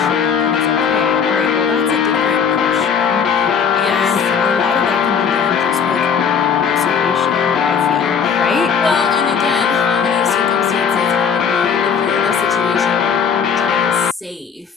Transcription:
overdriven electric guitar
0.10 D#3 A#3
0.53 D#3 A#3
0.77 D#3 C4
1.22 D#3 C4
1.46 D#3 A#3
1.89 D#3 A#3
2.14 D#3 C4
2.57 D#3 C4
2.81 A#2 F3
3.25 A#2 F3
3.48 A#2 G3
3.91 A#2 G3
4.16 A#2 F3
4.59 A#2 F3
4.83 A#2 G3
5.27 A#2 G3
5.50 F2 C3
5.95 F2 C3
6.19 F2 D3
6.63 F2 D3
6.87 F2 C3
7.31 F2 C3
7.55 F2 D3
8.00 F2 D3
8.24 A#2 F3
8.68 A#2 F3
8.91 A#2 G3
9.36 A#2 G3
9.60 A#2 F3
10.04 A#2 F3
10.27 A#2 G3
10.70 A#2 G3
10.96 A#2 F3
11.40 A#2 F3
11.64 A#2 G3
12.07 A#2 G3
12.31 A#2 F3
12.75 A#2 F3
12.99 A#2 G3
13.44 A#2 G3
13.68 A#2 F3

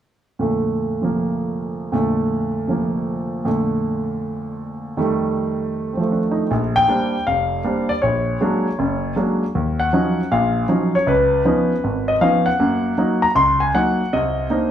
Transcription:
grand piano
0.39 F2 A#2 D3 A3
1.02 C3 F3 A#3
1.92 F2 A#2 D3 A3
2.68 C3 F3 A#3
3.44 F2 A#2 D3 A3
4.97 F2 D#3 G3 A3
5.93 F3 C4
6.00 A3
6.12 D4
6.31 D#4
6.51 A#1
6.76 G5
6.88 G3 A#3 C4 D4
7.27 F1 F5
7.64 G3 A#3 C4 D4
7.89 D5
8.02 A#1 C#5
8.41 F#3 G#3 A#3 D4
8.79 F#1
9.16 F#3 G#3 A#3 D4
9.55 D#2
9.80 F#5
9.93 F3 F#3 C#4 D#4
10.31 A#1 A#2 F5
10.69 F3 F#3 C#4 D#4
10.95 C#5
11.07 C#2 B4
11.45 F3 B3 C#4 D#4
11.84 G#1
12.08 D#5
12.21 F3 B3 C#4 D#4 F5
12.46 F#5
12.60 F#2 A#3
12.98 F#3 A#3 D#4
13.22 A#5
13.35 C#2 C6
13.60 G#5
13.74 F#3 A#3 D#4 F#5
14.13 C2 C3 D#5
14.50 A#3 C4 D4 D#4

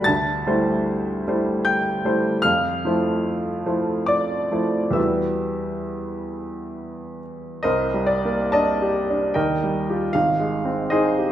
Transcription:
grand piano
Already playing: G3 A3 D5 B6
0.04 D2 A5 A6
0.47 G3 A3 E4 C5
1.27 G3 A3 E4 C5
1.65 G5 G6
2.05 G3 A3 E4 C5
2.42 F2 F5 F6
2.85 F3 A3 E4 C5
3.66 F3 A3 E4 C5
4.06 D5 D6
4.51 F3 A3 E4 C5
4.91 E2 G3 B3 E4 E5 E6
4.95 F#4
7.63 C2 A#4 C5 D#5
7.94 G3
8.06 D5
8.25 A#3
8.52 D4 D5 D#5 A5
8.82 G4
9.10 D4
9.34 D#2 A#4 D#5 G5
9.64 G3
9.89 F4 G4
10.13 G#1 F5
10.40 G#3
10.65 C4
10.90 D#4 G#4 C5 D#5
11.18 G4

